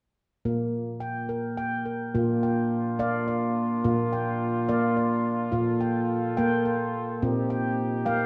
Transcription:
0.45 A#2 A#3
1.00 G5
1.29 A#4
1.57 G5
1.86 A#4
2.13 A#2 A#3 D4 F4
2.43 G5
2.99 A#3 D5 F5
3.28 D5
3.84 A#2 A#3
4.13 G5
4.69 A#3 D5 F5
4.97 D5
5.52 A#2 F4 A4
5.81 G5
6.37 A#3 G5
6.65 G5
7.22 A#2 C4 D#4 G4
7.50 G5
8.06 A#3 F5 G5

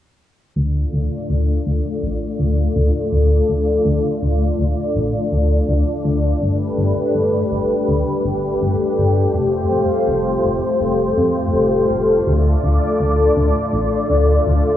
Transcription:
0.56 D2 A3 D4 F4 D5
0.93 D2
1.29 D2
1.66 D2
2.03 A1
2.39 D2
2.76 D2
3.12 D2
3.49 D2
3.85 D2
4.22 D2
4.59 D2
4.95 A1
5.32 D2
5.68 D2
6.05 D2
6.41 G1 A3 G4 B4
6.78 G1
7.15 G1
7.51 G1
7.88 D2
8.25 G1
8.61 G1
8.97 G1
9.34 F1 F4 C5
9.71 F1
10.07 F1
10.44 F1
10.81 F1
11.17 F2
11.54 F1
11.90 F1
12.27 D2 D4 D5
12.63 D2
13.00 D2
13.37 D2
13.73 A1
14.10 D2
14.46 D2

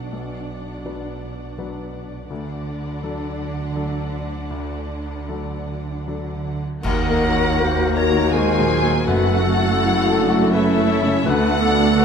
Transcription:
Already playing: B1 B2 F#3 D4 B4 D5 F#5
0.12 B1
0.85 F#3 D4 B4
1.58 F#3 D4 B4
2.30 D2 D3 D4 D5 F#5
3.03 F#3 D4 A4
3.76 F#3 D4 A4
4.51 D2
5.29 F#3 D4 A4
6.07 F#3 D4 A4
6.82 D#2 A#3 D#4 F#4 A#4 F#5, concert bass drum, crash
7.10 A#3
7.24 C#5
7.35 F#4
7.59 A#3 F#4 C5
7.85 A#4
7.96 A#4 C#5 A#5
8.10 F#4
8.32 G#3 A#3 G#4 C5 G#5
8.59 A#2
8.71 F#3
8.83 A#3
9.06 F#1 F#2 A3 E4 F#4 A4 B4 F#5
9.33 A3
9.44 A4
9.57 E4
9.81 E4 F#4
10.07 A4
10.17 D4
10.30 F#4
10.53 C#4 E4 A4 B4 E5
10.78 A3
10.89 C#4 C#5
11.02 C#3
11.25 D2 A3 D4 F#4 A4 B4 F#5
11.50 A3
11.61 B3 A4
11.75 D4
11.98 D4 F#4 B4

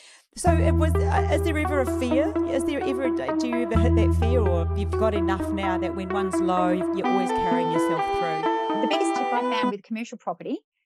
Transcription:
0.47 E2 E4
0.95 G4
1.17 G4
1.65 F#4
1.87 E4
2.11 D#4
2.35 E4
2.81 F#4
3.05 E4
3.28 D#4
3.52 E4
3.75 E2 E4
4.22 G4
4.46 G4
4.93 F#4
5.16 E4
5.40 D#4
5.63 E4
6.10 F#4
6.33 E4
6.57 D#4
6.81 E4
7.04 B3 G4
7.29 A4
7.51 B3
7.74 E4 B4
7.98 G4
8.43 E4 A4
8.70 D#4
8.90 E4 G4
9.16 B3
9.37 B4
9.63 B3

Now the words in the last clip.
So it was, uh, is there ever a fear? Is there ever, do you ever hit that fear or you've got enough now that when one's low, you're always carrying yourself through? The biggest tip I found with commercial property